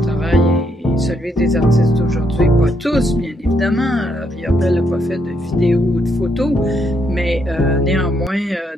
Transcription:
0.00 0.29 A#1 loud
0.00 0.29 A#1 medium
0.00 0.29 A#2 medium
0.00 0.28 D#3 medium
0.00 0.29 G3 medium
0.00 0.29 A#3 medium
0.00 0.30 G4 medium
0.32 0.54 F2 medium
0.32 0.55 F2 medium
0.32 0.54 D#3 medium
0.32 0.54 F3 medium
0.32 0.54 A3 medium
0.32 0.55 C4 medium
0.32 0.55 F4 medium
0.84 1.06 C2 medium
0.84 1.06 C3 medium
0.84 1.06 D#3 soft
0.84 1.06 A3 soft
0.84 1.06 C4 soft
0.84 1.06 F4 medium
1.36 1.58 A#1 medium
1.36 1.58 A#2 medium
1.36 1.58 D#3 soft
1.36 1.58 G3 soft
1.36 1.58 A#3 soft
1.36 1.58 G4 medium
1.60 2.36 A#1 medium
1.60 2.36 A#2 medium
1.60 2.35 D#3 medium
1.60 2.35 G3 medium
1.60 2.36 A#3 medium
1.64 2.37 G4 medium
2.39 2.62 A#1 medium
2.39 2.61 A#2 medium
2.39 2.61 D3 medium
2.39 2.61 F3 medium
2.39 2.62 A#3 medium
2.39 2.62 F4 medium
2.92 3.14 F1 medium
2.92 3.14 F2 medium
2.92 3.14 D3 soft
2.92 3.14 F3 soft
2.92 3.15 A#3 soft
2.92 3.15 F4 medium
3.43 4.44 D#2 medium
3.43 3.45 D#3 soft
3.43 4.44 D#3 medium
3.43 4.44 G3 soft
3.43 4.44 A#3 soft
3.43 4.45 G4 medium
4.47 5.47 F2 medium
4.47 5.46 C3 soft
4.47 5.47 F3 medium
4.47 5.47 G#3 soft
4.51 5.48 F4 medium
5.51 6.51 A#1 medium
5.51 6.51 A#2 medium
5.51 6.50 D3 soft
5.51 6.51 F3 soft
5.51 6.51 A#3 soft
5.51 6.52 F4 medium
6.53 7.54 C2 medium
6.53 7.55 C2 medium
6.53 7.54 C3 medium
6.53 7.53 D#3 medium
6.53 7.54 G#3 soft
6.53 7.54 C4 soft
6.53 7.55 G#4 medium
7.57 8.27 C#2 medium
7.57 8.27 C#3 medium
7.57 8.27 D#3 soft
7.57 8.27 G#3 soft
7.57 8.27 C#4 soft
7.61 8.27 G#4 medium

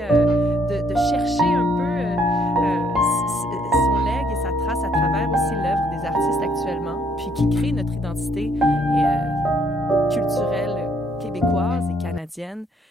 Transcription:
0.00 0.12 D4 soft
0.00 0.12 A#4 soft
0.00 0.12 D#5 soft
0.00 0.12 C6 soft
0.00 0.12 D6 soft
0.00 0.12 A#6 soft
0.09 3.70 A#1 soft
0.09 0.95 D5 medium
0.95 1.38 F5 medium
1.39 3.28 F3 soft
1.39 2.19 A#5 medium
2.18 2.56 G#5 medium
2.56 3.70 D4 soft
2.56 3.70 A#4 soft
2.56 2.95 A#5 medium
2.95 3.74 C6 medium
3.72 7.34 C2 soft
3.72 4.93 A#5 medium
4.94 6.89 D#3 soft
4.94 5.34 G#5 medium
5.34 6.15 G5 medium
6.15 7.34 D4 soft
6.15 7.34 G4 soft
6.15 7.38 A#5 medium
7.38 11.40 A#1 soft
8.61 10.81 D3 soft
8.61 9.04 G5 medium
9.04 9.47 F5 soft
9.45 9.90 D#5 medium
9.90 11.39 F4 soft
9.90 11.40 G#4 soft
9.90 10.38 D5 medium
10.37 11.43 C5 soft
11.42 12.18 F2 soft
11.42 12.18 F5 medium

